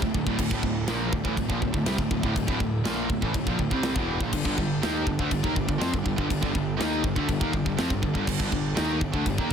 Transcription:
Already playing: D3 A3 E4
0.02 D1 D2 A2, kick
0.14 D1 D2 A2, kick
0.27 D1 D2 A2, kick
0.38 D1 D2 A2 G3, kick, crash, china
0.51 D1 D2 A2, kick
0.63 D1 D2 A2, kick
0.87 A#1 A#2 F3 A#3, snare, china
1.11 D1 D2 A2, kick
1.24 A1 A2 E3, kick
1.37 D1 D2 A2, kick, china
1.48 A#1 A#2 F3, kick
1.61 D1 D2 A2, kick
1.73 D1 D2 A2, kick
1.85 C2 C3 G3, snare, china
1.97 D1 D2 A2, kick
2.11 D1 D2 A2, kick
2.22 D1 D2 A2, kick
2.36 D1 D2 A2, kick, china
2.47 D1 D2 A2, kick
2.60 D1 D2 A2, kick
2.84 A#1 A#2 F3 A#3, snare, china
3.10 D1 D2 A2, kick
3.21 A1 A2 E3, kick
3.34 D1 D2 A2, kick, china
3.46 A#1 A#2 F3, kick
3.59 D1 D2 A2, kick
3.70 C2 C3 G3 C4, kick
3.83 snare, china
3.95 E1 E2 B2 E3, kick
4.21 A#1 A#2 F3, kick
4.33 G1 G2 D3 D4 A4, kick, china, crash
4.44 G1 G2 D3, kick
4.58 G1 G2 D3, kick
4.82 D#2 D#3 A#3 D#4, snare, china
5.06 G1 G2 D3, kick
5.19 D2 D3 A3, kick
5.31 G1 G2 D3, kick, china
5.43 D#2 D#3 A#3, kick
5.55 G1 G2 D3, kick
5.68 G1 G2 D3, kick
5.78 F2 F3 C4, snare, china
5.92 G1 G2 D3, kick
6.03 G1 G2 D3, kick
6.08 G2 D3
6.16 G1 G2 D3, kick
6.21 G2
6.29 G1 G2 D3, kick, china
6.41 G1 G2 D3, kick
6.53 G1 G2 D3, kick
6.57 G2 D3
6.77 D#2 D#3 A#3 D#4, snare, china
7.04 G1 G2 D3, kick
7.16 D2 D3 A3, kick
7.29 G1 G2 D3, kick, china
7.40 D#2 D#3 A#3, kick
7.52 G1 G2 D3, kick
7.66 G1 G2 D3, kick
7.77 F2 F3 C4, snare, china
7.90 G1 G2 D3, kick
8.02 G1 G2 D3, kick
8.14 G1 G2 D3, kick
8.27 G1 G2 D3, kick, crash, china
8.38 G1 G2 D3, kick
8.50 G1 G2 D3, kick
8.75 D#2 D#3 A#3 D#4, snare, china
9.00 G1 G2 D3, kick
9.12 D2 D3 A3, kick
9.25 G1 G2 D3, kick, china
9.38 D#2 D#3 A#3, kick

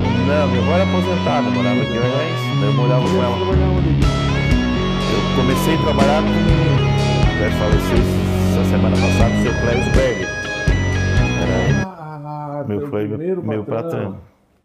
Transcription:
Already playing: F#2 C#3 F#3 G#3 D#4
0.05 B4
0.55 C#5
1.05 B4
1.29 B2 B3
1.54 C#5
1.78 C#2
2.03 B2 B3
2.53 C#2 C#3
2.81 B4
3.02 F#2 F#3, snare
3.51 C#2 C#3, mid tom
3.78 floor tom
4.01 C#1 C#2 C#3 G#3 D#5 E5, kick, crash
4.28 C#5
4.50 B1 B2 B3, kick, crash
4.75 F#1 F#2 F#3
5.00 crash
5.50 crash
5.56 B4
5.75 C#1 C#2
5.99 G#1 G#2 G#3, snare, crash
6.27 B4
6.48 C#1 C#2 C#3, kick, crash
6.78 G#4
6.98 crash
7.23 E1 E2 E3 F#4, kick
7.48 E4, crash
7.72 F#1 F#2 F#3, kick
7.96 kick, crash
8.45 crash
8.95 G#5, crash
9.19 G#1 G#2 G#3 B5, kick
9.44 C#1 C#2 G#5, crash
9.72 G#5
9.94 kick, snare, crash
9.98 B5
10.23 G#5
10.43 G#5, crash
10.67 F#1 F#2 F#3, kick
10.72 B5
10.92 G#5, crash
11.16 B1 B2 B3 G#5, kick
11.41 crash
11.46 B5
11.66 C#1 C#2 G#5

